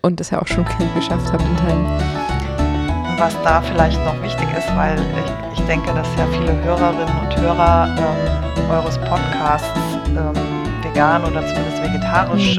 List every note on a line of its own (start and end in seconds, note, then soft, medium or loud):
0.50 0.87 A1 medium
0.50 1.07 A2 medium
0.50 0.79 E4 medium
0.66 0.95 A4 medium
0.80 0.95 E3 medium
0.80 0.95 B3 medium
0.80 0.95 C#4 medium
0.80 1.22 E4 medium
0.80 0.94 E4 medium
0.95 1.10 C#4 soft
0.95 1.09 E4 medium
0.95 1.25 A4 medium
1.10 1.35 B1 medium
1.10 1.67 E2 medium
1.10 1.39 C#4 medium
1.10 1.25 B4 medium
1.25 1.41 E4 soft
1.25 1.54 A4 medium
1.39 1.65 C#2 medium
1.39 1.68 E3 medium
1.39 1.68 B3 medium
1.39 1.68 C#4 loud
1.39 1.70 C#4 medium
1.39 1.68 E4 loud
1.39 1.54 A4 medium
1.55 1.70 A4 medium
1.55 1.71 C#5 medium
1.69 2.06 D2 medium
1.69 1.98 D3 medium
1.69 2.12 A3 medium
1.69 1.85 D5 medium
1.85 2.26 D4 medium
1.85 2.01 E5 medium
1.99 2.14 D3 medium
1.99 2.14 A3 medium
1.99 2.14 D4 medium
1.99 2.28 F#4 medium
1.99 2.13 F#4 medium
1.99 2.15 F#5 medium
2.14 2.29 D4 soft
2.14 2.28 F#4 medium
2.14 2.56 A4 medium
2.14 2.30 G#5 loud
2.29 2.54 C#2 medium
2.29 2.86 A2 medium
2.29 2.71 F#4 medium
2.29 2.44 F#5 medium
2.44 2.86 D4 medium
2.44 2.60 D5 medium
2.58 2.84 D2 medium
2.58 2.87 D3 medium
2.58 2.87 A3 medium
2.58 2.87 D4 loud
2.58 2.87 F#4 loud
2.58 2.89 A4 medium
2.58 2.74 E5 medium
2.74 2.88 F#4 medium
2.74 2.90 F#5 medium
2.88 3.45 E2 medium
2.88 3.26 E2 medium
2.88 3.17 E4 medium
2.88 3.03 G#5 medium
3.04 3.46 E3 medium
3.04 3.20 F#5 medium
3.18 3.33 E3 medium
3.18 3.33 G#3 medium
3.18 3.34 B3 medium
3.18 3.47 E4 medium
3.18 3.33 E4 medium
3.18 3.33 E5 medium
3.34 3.94 B3 medium
3.34 3.48 B3 soft
3.34 3.48 E4 medium
3.34 3.49 D5 loud
3.48 3.74 D2 medium
3.48 4.05 B2 medium
3.48 3.63 E4 medium
3.48 3.63 E5 medium
3.64 3.77 E4 medium
3.64 3.80 C#5 medium
3.77 4.03 C#2 medium
3.77 3.93 E3 medium
3.77 3.93 G#3 medium
3.77 3.93 B3 loud
3.77 4.08 E4 medium
3.77 3.92 E4 medium
3.77 3.93 D5 medium
3.93 4.11 B3 medium
3.93 4.08 B3 medium
3.93 4.07 E4 medium
3.93 4.09 E5 medium
4.08 4.45 B1 medium
4.08 4.36 B2 medium
4.08 4.50 C#4 medium
4.08 4.23 D#5 medium
4.23 4.52 F#4 medium
4.23 4.39 E5 medium
4.38 4.53 B2 medium
4.38 4.53 D#3 medium
4.38 4.53 C#4 medium
4.38 4.52 F#4 loud
4.38 4.66 A4 medium
4.38 4.52 G#5 medium
4.53 4.68 C#4 soft
4.53 4.67 F#4 medium
4.53 4.82 F#4 medium
4.53 4.69 E5 medium
4.67 5.05 F#1 medium
4.67 5.25 F#2 medium
4.67 5.10 A4 medium
4.67 4.82 D#5 medium
4.83 4.99 F#4 soft
4.83 5.25 F#4 medium
4.97 5.26 B2 medium
4.97 5.26 D#3 medium
4.97 5.27 C#4 medium
4.97 5.26 C#4 medium
4.97 5.26 F#4 loud
4.97 5.12 B4 medium
5.13 5.27 B3 medium
5.13 5.26 C#5 medium
5.27 5.46 A1 medium
5.27 5.84 A2 medium
5.27 5.56 E4 medium
5.43 5.84 E3 medium
5.57 5.82 A1 medium
5.57 5.72 E3 medium
5.57 5.73 B3 medium
5.57 5.73 C#4 medium
5.57 6.00 E4 medium
5.57 5.71 E4 loud
5.73 6.14 A3 medium
5.73 5.87 C#4 soft
5.73 5.86 E4 medium
5.87 6.12 B1 medium
5.87 6.44 E2 medium
5.87 6.30 A4 medium
5.87 6.02 B4 medium
6.03 6.44 E4 medium
6.03 6.19 E4 soft
6.17 6.42 C#2 medium
6.17 6.45 E3 medium
6.17 6.46 B3 medium
6.17 6.47 C#4 medium
6.17 6.46 C#4 medium
6.17 6.46 E4 loud
6.17 6.33 A4 medium
6.33 6.47 A3 medium
6.33 6.49 C#5 medium
6.47 6.84 D2 medium
6.47 6.75 D3 medium
6.47 6.76 F#4 medium
6.47 6.62 D5 medium
6.63 7.04 F#3 medium
6.63 6.79 E5 medium
6.77 6.92 D3 medium
6.77 6.92 A3 medium
6.77 6.92 D4 medium
6.77 7.19 F#4 medium
6.77 6.91 F#4 medium
6.77 6.92 F#5 medium
6.92 7.34 A3 medium
6.92 7.07 D4 soft
6.92 7.06 F#4 medium
6.92 7.09 G#5 loud
7.07 7.32 C#2 medium
7.07 7.64 A2 medium
7.07 7.49 A4 medium
7.07 7.23 F#5 medium
7.23 7.64 F#4 medium
7.23 7.39 D5 medium
7.36 7.62 D2 medium
7.36 7.65 D3 medium
7.36 7.65 A3 medium
7.36 7.67 D4 medium
7.36 7.66 D4 medium
7.36 7.66 F#4 loud
7.36 7.52 E5 medium
7.53 7.67 A3 medium
7.53 7.69 F#5 medium
7.67 8.24 E2 medium
7.67 8.04 E2 loud
7.67 7.81 E4 medium
7.67 7.83 G#5 medium
7.83 7.96 E4 medium
7.83 7.98 F#5 medium
7.96 8.25 E3 medium
7.96 8.25 G#3 loud
7.96 8.26 B3 medium
7.96 8.11 E4 medium
7.96 8.26 E4 loud
7.96 8.12 E5 medium
8.13 8.25 E4 medium
8.13 8.28 D5 loud
8.26 8.52 D2 medium
8.26 8.83 B2 medium
8.26 8.41 E4 medium
8.26 8.42 E5 loud
8.42 8.55 E4 medium
8.42 8.58 C#5 medium
8.56 8.82 C#2 medium
8.56 8.71 E3 medium
8.56 8.72 G#3 medium
8.56 8.72 B3 medium
8.56 8.86 E4 medium
8.56 8.71 E4 loud
8.56 8.71 D5 medium
8.72 8.86 B3 medium
8.72 8.86 E4 medium
8.72 8.88 E5 medium
8.86 9.23 B1 medium
8.86 9.14 B2 medium
8.86 9.29 C#4 medium
8.86 9.01 D#5 medium
9.02 9.31 F#4 medium
9.02 9.18 E5 medium
9.15 9.31 B2 medium
9.15 9.31 D#3 medium
9.15 9.31 C#4 medium
9.15 9.30 F#4 medium
9.15 9.46 A4 medium
9.15 9.33 F#5 medium
9.31 9.46 C#4 soft
9.31 9.45 F#4 medium
9.31 9.46 F#4 medium
9.31 9.47 G5 medium
9.46 9.83 A1 medium
9.46 10.03 A2 medium
9.46 9.89 C#4 medium
9.46 9.61 A5 loud
9.62 9.90 E4 medium
9.62 9.70 E5 medium
9.75 9.91 E3 loud
9.75 9.91 A3 medium
9.75 9.91 C#4 medium
9.75 9.89 E4 medium
9.75 10.06 A4 medium
9.91 10.06 C#4 medium
9.91 10.05 E4 medium
9.91 10.06 E4 medium
10.05 10.43 D2 medium
10.05 10.33 D3 medium
10.35 10.64 D3 medium
10.35 10.64 A3 medium
10.35 10.43 A3 medium
10.35 10.64 D4 medium
10.35 10.43 D4 medium
10.35 10.64 F#4 loud
10.35 10.43 F#4 medium
10.51 10.67 F4 medium
10.65 11.03 A1 medium
10.65 11.22 A2 medium
10.65 10.83 F#4 medium
10.81 10.97 A4 medium
10.94 11.10 D3 medium
10.94 11.10 A3 medium
10.94 11.03 A3 medium
10.94 11.11 D4 loud
10.94 11.03 D4 medium
10.94 11.10 F#4 loud
10.94 11.03 F#4 medium
10.94 11.12 D5 medium
11.11 11.25 D4 medium
11.11 11.25 F#4 medium
11.11 11.27 C5 medium
11.25 11.62 D2 loud
11.25 11.53 D3 medium
11.25 11.43 C#5 loud
11.41 11.57 E5 loud
11.55 11.83 D3 medium
11.55 11.84 A3 medium
11.55 11.63 A3 medium
11.55 11.84 D4 loud
11.55 11.63 D4 medium
11.55 11.84 F#4 loud
11.55 11.63 F#4 medium
11.55 11.70 D5 loud
11.71 11.87 E5 medium
11.84 12.22 A1 medium
11.84 12.13 F#2 medium
11.84 12.01 F#5 loud
12.01 12.17 E5 medium
12.15 12.43 B2 loud
12.15 12.22 A3 medium
12.15 12.22 D4 medium
12.15 12.23 F#4 medium
12.15 12.30 D5 medium
12.31 12.47 C#5 medium
12.44 12.53 A1 loud
12.44 12.53 A2 medium
12.44 12.53 B4 medium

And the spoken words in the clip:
und es ja auch schon geschafft habt in Teilen. Was da vielleicht noch wichtig ist, weil ich, ich denke, dass sehr viele Hörerinnen und Hörer ähm, eures Podcasts ähm, vegan oder zumindest vegetarisch